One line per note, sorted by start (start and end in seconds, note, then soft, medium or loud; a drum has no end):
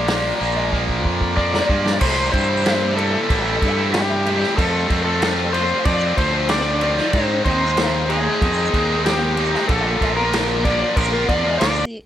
0.00 0.31 A#1 medium
0.00 1.34 D5 medium
0.07 0.39 A#2 medium
0.07 0.39 F3 medium
0.07 0.40 A#3 medium
0.07 snare loud
0.07 open hi-hat medium
0.40 1.05 A#1 medium
0.40 0.70 A#2 medium
0.40 0.71 F3 medium
0.40 0.72 A#3 medium
0.72 1.35 A#2 medium
0.72 1.35 F3 medium
0.72 1.36 A#3 loud
0.72 kick medium
0.89 kick medium
1.05 1.60 F2 medium
1.05 kick medium
1.21 kick medium
1.36 1.67 A#2 medium
1.36 1.68 F3 loud
1.36 1.69 A#3 medium
1.36 2.01 D5 loud
1.36 kick medium
1.54 snare medium
1.68 1.97 G2 medium
1.68 1.99 A#2 medium
1.68 1.99 F3 medium
1.68 2.00 A#3 loud
1.68 kick loud
1.86 snare medium
2.00 2.29 C2 loud
2.00 2.62 C3 medium
2.00 2.31 E3 loud
2.00 2.32 G3 medium
2.00 2.34 C4 loud
2.00 2.33 E4 loud
2.00 2.31 C5 loud
2.00 kick loud
2.00 crash loud
2.00 crash medium
2.32 3.15 G2 loud
2.32 2.63 E3 medium
2.32 2.49 G3 medium
2.32 2.49 C4 medium
2.32 2.47 E4 medium
2.32 2.93 C5 loud
2.32 kick medium
2.32 crash medium
2.48 2.64 G3 medium
2.48 2.65 C4 medium
2.48 2.65 E4 medium
2.63 3.28 C3 medium
2.63 2.94 E3 loud
2.63 2.96 G3 loud
2.63 2.97 C4 loud
2.63 2.97 E4 medium
2.63 snare loud
2.63 crash medium
2.96 3.27 E3 medium
2.96 3.28 G3 medium
2.96 3.30 C4 medium
2.96 3.29 E4 medium
2.96 3.93 A4 loud
2.96 crash medium
3.29 3.57 A1 loud
3.29 3.59 E3 medium
3.29 3.46 G3 medium
3.29 3.46 C4 medium
3.29 3.43 E4 medium
3.29 kick loud
3.29 crash medium
3.45 3.60 G3 medium
3.45 3.61 C4 medium
3.45 3.61 E4 medium
3.60 4.44 G2 medium
3.60 3.92 E3 medium
3.60 3.78 G3 medium
3.60 3.77 C4 medium
3.60 3.75 E4 medium
3.60 kick medium
3.60 crash medium
3.76 3.93 G3 medium
3.76 3.95 C4 medium
3.76 3.94 E4 medium
3.93 4.55 C3 loud
3.93 4.24 E3 loud
3.93 4.25 G3 loud
3.93 4.27 C4 loud
3.93 4.26 E4 loud
3.93 4.57 G4 loud
3.93 snare loud
3.93 crash medium
4.25 4.55 E3 medium
4.25 4.42 G3 medium
4.25 4.41 C4 medium
4.25 4.39 E4 medium
4.25 crash medium
4.41 4.56 G3 medium
4.41 4.59 C4 medium
4.41 4.55 E4 medium
4.41 snare soft
4.57 4.85 F2 loud
4.57 4.87 F3 medium
4.57 4.88 A3 loud
4.57 4.90 C4 loud
4.57 4.90 F4 loud
4.57 5.04 A4 loud
4.57 kick loud
4.57 crash medium
4.88 5.72 F2 medium
4.88 5.19 F3 medium
4.88 5.05 A3 medium
4.88 5.05 C4 medium
4.88 5.03 F4 medium
4.88 kick medium
4.88 crash medium
5.04 5.20 A3 medium
5.04 5.21 C4 medium
5.04 5.21 F4 medium
5.04 5.55 A4 loud
5.20 5.51 F3 loud
5.20 5.52 A3 loud
5.20 5.54 C4 medium
5.20 5.53 F4 loud
5.20 snare loud
5.20 crash medium
5.52 5.84 F3 medium
5.52 5.84 A3 medium
5.52 5.86 C4 medium
5.52 5.86 F4 medium
5.52 5.86 C5 loud
5.52 crash medium
5.85 6.13 F2 loud
5.85 6.16 F3 medium
5.85 6.02 A3 medium
5.85 6.01 C4 medium
5.85 6.00 F4 medium
5.85 6.18 D5 loud
5.85 kick loud
5.85 crash medium
6.01 6.17 A3 medium
6.01 6.17 C4 medium
6.01 6.19 F4 medium
6.16 6.99 D2 medium
6.16 6.48 F3 medium
6.16 6.35 A3 medium
6.16 6.34 C4 medium
6.16 6.32 F4 medium
6.16 6.47 C5 loud
6.16 kick medium
6.16 crash medium
6.33 6.49 A3 medium
6.33 6.50 C4 medium
6.33 6.50 F4 medium
6.49 6.79 F3 loud
6.49 6.80 A3 loud
6.49 6.81 C4 loud
6.49 6.82 F4 loud
6.49 7.15 D5 loud
6.49 snare loud
6.49 crash medium
6.80 7.11 F3 medium
6.80 6.97 A3 medium
6.80 6.96 C4 medium
6.80 6.95 F4 medium
6.80 crash medium
6.96 7.12 A3 medium
6.96 7.11 C4 medium
6.96 7.11 F4 medium
6.96 snare soft
7.13 7.76 G#2 medium
7.13 7.41 G#2 medium
7.13 7.43 D#3 loud
7.13 7.44 G#3 loud
7.13 7.45 C4 medium
7.13 7.46 D#4 loud
7.13 7.44 C5 loud
7.13 kick loud
7.13 crash medium
7.45 8.27 D#2 loud
7.45 7.77 D#3 medium
7.45 7.62 G#3 medium
7.45 7.61 C4 medium
7.45 7.59 D#4 medium
7.45 8.11 C5 loud
7.45 kick medium
7.45 crash medium
7.60 7.77 G#3 medium
7.60 7.78 C4 medium
7.60 7.78 D#4 medium
7.77 8.41 G#2 medium
7.77 8.08 D#3 loud
7.77 8.08 G#3 loud
7.77 8.10 C4 loud
7.77 8.10 D#4 loud
7.77 snare loud
7.77 crash medium
8.09 8.40 D#3 medium
8.09 8.41 G#3 medium
8.09 8.42 C4 medium
8.09 8.43 D#4 medium
8.09 9.05 G#4 medium
8.09 crash medium
8.41 8.69 F2 loud
8.41 8.72 D#3 medium
8.41 8.58 G#3 medium
8.41 8.58 C4 medium
8.41 8.56 D#4 medium
8.41 kick loud
8.41 crash medium
8.57 8.73 G#3 medium
8.57 8.74 C4 medium
8.57 8.74 D#4 medium
8.73 9.55 D#2 medium
8.73 9.04 D#3 medium
8.73 8.91 G#3 medium
8.73 8.90 C4 medium
8.73 8.89 D#4 medium
8.73 kick medium
8.73 crash medium
8.90 9.06 G#3 medium
8.90 9.06 C4 medium
8.90 9.07 D#4 medium
9.05 9.67 G#2 loud
9.05 9.36 D#3 loud
9.05 9.37 G#3 loud
9.05 9.38 C4 loud
9.05 9.39 D#4 loud
9.05 9.68 G4 medium
9.05 snare loud
9.05 crash medium
9.37 9.67 D#3 medium
9.37 9.54 G#3 medium
9.37 9.53 C4 medium
9.37 9.51 D#4 medium
9.37 crash medium
9.53 9.68 G#3 medium
9.53 9.68 C4 medium
9.53 9.67 D#4 medium
9.53 snare soft
9.68 9.96 A#1 loud
9.68 10.31 A#2 medium
9.68 9.99 D3 medium
9.68 10.01 F3 medium
9.68 10.01 A#3 loud
9.68 10.02 F4 loud
9.68 10.16 A4 medium
9.68 kick loud
9.68 crash medium
10.01 10.83 A#1 medium
10.01 10.32 D3 medium
10.01 10.18 F3 medium
10.01 10.18 A#3 medium
10.01 10.16 F4 medium
10.01 kick medium
10.01 crash medium
10.17 10.33 F3 medium
10.17 10.33 A#3 medium
10.17 10.34 F4 medium
10.17 10.66 A#4 medium
10.32 10.96 A#2 medium
10.32 10.63 D3 loud
10.32 10.64 F3 loud
10.32 10.65 A#3 loud
10.32 10.66 F4 medium
10.32 snare loud
10.32 crash medium
10.64 10.95 D3 medium
10.64 10.96 F3 medium
10.64 10.96 A#3 medium
10.64 10.97 F4 medium
10.64 10.97 D5 medium
10.64 kick medium
10.64 crash medium
10.96 11.24 A#1 loud
10.96 11.26 D3 medium
10.96 11.14 F3 medium
10.96 11.13 A#3 medium
10.96 11.11 F4 medium
10.96 11.26 A#4 loud
10.96 kick loud
10.96 crash medium
11.13 11.28 F3 medium
11.13 11.28 A#3 medium
11.13 11.29 F4 medium
11.28 11.57 E2 medium
11.28 11.60 D3 medium
11.28 11.45 F3 medium
11.28 11.44 A#3 medium
11.28 11.43 F4 medium
11.28 11.59 D5 loud
11.28 kick medium
11.28 crash medium
11.44 11.61 F3 medium
11.44 11.62 A#3 medium
11.44 11.62 F4 medium
11.60 11.86 D2 medium
11.60 11.86 A#2 loud
11.60 11.86 D3 loud
11.60 11.86 F3 loud
11.60 11.86 A#3 loud
11.60 11.86 F4 loud
11.60 11.86 D5 loud
11.60 snare loud
11.60 crash medium